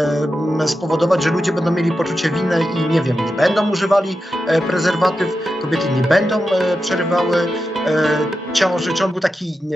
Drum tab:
SD |----------------|----------------|---r--r---r-r-r-|---r------r-r---|